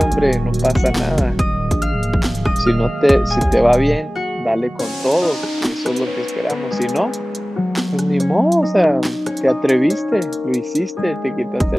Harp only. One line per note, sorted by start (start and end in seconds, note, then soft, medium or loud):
0.00 2.18 G#4 medium
0.00 1.40 D#5 medium
0.00 0.81 F5 medium
0.00 1.40 G#5 medium
0.00 0.86 D#6 medium
0.00 0.36 F6 medium
0.75 1.88 F#4 medium
0.75 1.88 F#5 medium
1.39 2.46 D#5 medium
1.39 2.45 D#6 loud
1.82 2.67 F5 medium
1.82 2.66 F6 medium
2.45 3.09 D#5 medium
2.45 3.08 D#6 medium
2.66 4.21 F5 medium
2.66 3.76 F6 medium
3.09 4.88 D#5 medium
3.09 4.27 D#6 medium
3.30 5.58 G#4 medium
3.30 4.80 G#5 medium
4.15 6.60 F#4 medium
4.15 5.76 F#5 medium
4.79 6.07 C#4 medium
4.79 6.06 C#5 loud
5.22 7.93 D#4 medium
5.22 7.00 D#5 medium
5.86 6.50 B3 medium
5.86 6.49 B4 medium
6.07 8.20 C#4 medium
6.07 7.98 C#5 medium
6.50 9.61 B3 medium
6.50 8.55 B4 medium
6.71 8.25 G#3 medium
6.71 8.98 G#4 medium
7.56 8.25 F#3 medium
7.56 10.00 F#4 medium
8.20 9.27 C#4 medium
8.20 9.26 C#5 loud
8.63 9.48 D#4 medium
8.63 9.47 D#5 medium
9.26 9.90 C#4 medium
9.26 9.89 C#5 medium
9.48 11.61 D#4 medium
9.48 11.26 D#5 medium
9.90 11.77 C#4 medium
9.90 11.77 C#5 medium
10.12 11.77 A#3 medium
10.12 11.77 A#4 medium
10.97 11.65 G#3 medium
10.97 11.77 G#4 medium
11.60 11.77 D#4 medium
11.60 11.77 D#5 loud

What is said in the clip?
hombre, no pasa nada. Si no te, si te va bien, dale con todo, que eso es lo que esperamos. Si no, pues ni modo, o sea, te atreviste, lo hiciste, te quitaste